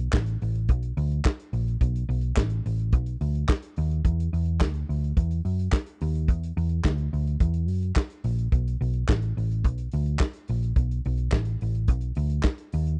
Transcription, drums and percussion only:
0.13 kick loud
0.13 snare loud
0.13 clap medium
0.13 closed hi-hat medium
0.26 closed hi-hat soft
0.41 open hi-hat medium
0.55 closed hi-hat soft
0.68 kick medium
0.68 closed hi-hat medium
0.82 closed hi-hat soft
0.97 open hi-hat medium
1.12 closed hi-hat soft
1.25 kick loud
1.25 snare loud
1.25 clap medium
1.25 closed hi-hat medium
1.39 closed hi-hat soft
1.53 open hi-hat medium
1.68 closed hi-hat soft
1.81 kick medium
1.81 closed hi-hat medium
1.95 closed hi-hat soft
2.10 open hi-hat soft
2.21 closed hi-hat soft
2.37 kick loud
2.37 snare loud
2.37 clap medium
2.37 closed hi-hat medium
2.49 closed hi-hat soft
2.66 open hi-hat medium
2.79 closed hi-hat soft
2.92 kick loud
2.92 closed hi-hat medium
3.06 closed hi-hat soft
3.21 open hi-hat medium
3.35 closed hi-hat soft
3.49 kick loud
3.49 snare loud
3.49 clap medium
3.49 closed hi-hat medium
3.62 closed hi-hat soft
3.76 open hi-hat medium
3.91 closed hi-hat soft
4.05 kick loud
4.05 closed hi-hat medium
4.20 closed hi-hat soft
4.34 open hi-hat medium
4.46 closed hi-hat soft
4.61 kick loud
4.61 snare loud
4.61 clap medium
4.61 closed hi-hat medium
4.73 closed hi-hat soft
4.90 open hi-hat medium
5.04 closed hi-hat soft
5.17 kick loud
5.17 closed hi-hat medium
5.31 closed hi-hat soft
5.45 open hi-hat medium
5.59 closed hi-hat soft
5.72 kick loud
5.72 snare medium
5.72 clap medium
5.72 closed hi-hat medium
5.86 closed hi-hat soft
6.01 open hi-hat medium
6.15 closed hi-hat soft
6.28 kick medium
6.28 closed hi-hat medium
6.43 closed hi-hat soft
6.58 open hi-hat medium
6.69 closed hi-hat soft
6.85 kick loud
6.85 snare loud
6.85 clap medium
6.85 closed hi-hat soft
6.98 closed hi-hat soft
7.13 open hi-hat medium
7.27 closed hi-hat soft
7.40 kick loud
7.40 closed hi-hat medium
7.54 closed hi-hat soft
7.68 open hi-hat medium
7.82 closed hi-hat soft
7.96 kick loud
7.96 snare medium
7.96 clap medium
7.96 closed hi-hat medium
8.10 closed hi-hat soft
8.24 open hi-hat medium
8.38 closed hi-hat soft
8.52 kick medium
8.52 closed hi-hat soft
8.67 closed hi-hat soft
8.82 open hi-hat soft
8.93 closed hi-hat soft
9.09 kick loud
9.09 snare loud
9.09 clap medium
9.09 closed hi-hat medium
9.22 closed hi-hat soft
9.38 open hi-hat medium
9.51 closed hi-hat soft
9.64 kick loud
9.64 closed hi-hat medium
9.78 closed hi-hat soft
9.91 open hi-hat medium
10.06 closed hi-hat soft
10.19 kick loud
10.19 snare loud
10.19 clap medium
10.19 closed hi-hat medium
10.33 closed hi-hat soft
10.48 open hi-hat medium
10.62 closed hi-hat soft
10.76 kick loud
10.76 closed hi-hat medium
10.91 closed hi-hat soft
11.05 open hi-hat soft
11.17 closed hi-hat soft
11.32 kick loud
11.32 snare loud
11.32 clap medium
11.32 closed hi-hat medium
11.45 closed hi-hat soft
11.61 open hi-hat medium
11.75 closed hi-hat soft
11.87 kick loud
11.87 closed hi-hat medium
12.01 closed hi-hat soft
12.15 open hi-hat medium
12.29 closed hi-hat soft
12.43 kick loud
12.43 snare loud
12.43 clap medium
12.43 closed hi-hat medium
12.58 closed hi-hat soft
12.72 open hi-hat medium
12.87 closed hi-hat soft

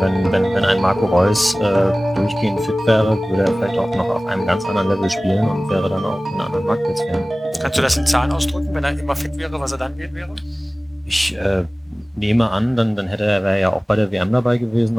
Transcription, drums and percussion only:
0.25 kendang high medium
0.25 kendang low medium
0.42 kendang slap soft
0.62 kendang low medium
0.98 kendang slap soft
1.36 kendang slap soft
1.56 kendang slap soft
1.75 kendang high medium
1.97 kendang slap soft
2.16 kendang slap soft
2.16 kendang high medium
2.58 kendang slap soft
2.58 kendang low medium
3.01 kendang slap soft
3.01 kendang low medium
3.47 kendang high medium
3.47 kendang low medium
3.70 kendang slap soft
3.93 kendang low medium
4.42 kendang slap soft
4.91 kendang slap soft
5.17 kendang slap soft
5.71 kendang slap soft
5.98 kendang slap soft
6.26 kendang slap soft
6.54 kendang slap soft
6.54 kendang low medium
7.14 kendang slap soft
7.14 kendang high medium
7.14 kendang low medium
7.45 kendang slap soft
7.76 kendang low medium

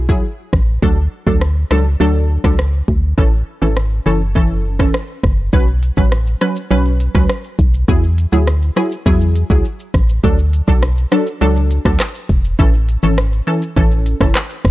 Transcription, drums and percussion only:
0.09 kick loud
0.53 kick medium
0.53 cross-stick medium
0.83 kick loud
1.27 kick medium
1.41 cross-stick medium
1.71 cross-stick medium
2.44 kick loud
2.44 cross-stick medium
2.59 cross-stick loud
2.88 kick medium
3.18 kick loud
3.77 cross-stick medium
4.35 kick medium
4.79 kick loud
4.79 cross-stick medium
4.94 cross-stick loud
5.24 kick medium
5.24 cross-stick medium
5.53 kick loud
5.53 shaker medium
5.68 shaker soft
5.83 closed hi-hat medium
5.83 shaker medium
5.97 kick medium
5.97 shaker medium
6.12 cross-stick medium
6.12 shaker medium
6.27 shaker medium
6.41 cross-stick medium
6.41 closed hi-hat medium
6.41 shaker medium
6.56 shaker medium
6.71 shaker medium
6.85 shaker medium
7.00 closed hi-hat medium
7.00 shaker medium
7.15 kick loud
7.15 cross-stick medium
7.15 shaker medium
7.29 cross-stick loud
7.29 shaker medium
7.44 shaker medium
7.59 kick medium
7.59 closed hi-hat medium
7.59 shaker soft
7.74 shaker medium
7.88 kick loud
7.88 shaker medium
8.03 shaker soft
8.18 closed hi-hat medium
8.18 shaker medium
8.32 shaker medium
8.47 cross-stick medium
8.47 shaker medium
8.62 shaker medium
8.77 cross-stick medium
8.77 closed hi-hat medium
8.77 shaker medium
8.92 shaker medium
9.06 kick medium
9.06 shaker medium
9.21 shaker medium
9.36 closed hi-hat medium
9.36 shaker medium
9.50 kick loud
9.50 shaker medium
9.65 shaker medium
9.80 shaker medium
9.94 kick medium
9.94 cross-stick medium
9.94 closed hi-hat medium
9.94 shaker soft
10.09 shaker medium
10.24 kick loud
10.24 shaker medium
10.39 shaker soft
10.53 closed hi-hat medium
10.53 shaker medium
10.68 kick medium
10.68 shaker medium
10.83 cross-stick medium
10.83 shaker medium
10.98 shaker medium
11.12 cross-stick medium
11.12 closed hi-hat medium
11.12 shaker medium
11.27 shaker medium
11.41 shaker medium
11.56 shaker medium
11.71 closed hi-hat medium
11.71 shaker medium
11.85 kick loud
11.85 cross-stick medium
11.85 shaker medium
12.00 cross-stick loud
12.00 clap loud
12.00 shaker medium
12.15 shaker medium
12.29 kick medium
12.29 closed hi-hat medium
12.29 shaker medium
12.44 shaker medium
12.59 kick loud
12.59 shaker medium
12.74 shaker soft
12.89 closed hi-hat medium
12.89 shaker medium
13.03 shaker medium
13.18 cross-stick loud
13.18 shaker medium
13.33 shaker medium
13.47 closed hi-hat medium
13.47 shaker medium
13.62 shaker medium
13.77 kick medium
13.77 shaker medium
13.91 shaker medium
14.06 closed hi-hat medium
14.06 shaker medium
14.21 kick loud
14.21 cross-stick medium
14.21 shaker medium
14.35 cross-stick loud
14.35 clap loud
14.35 shaker medium
14.50 shaker medium
14.65 kick medium
14.65 cross-stick medium
14.65 closed hi-hat medium
14.65 shaker soft

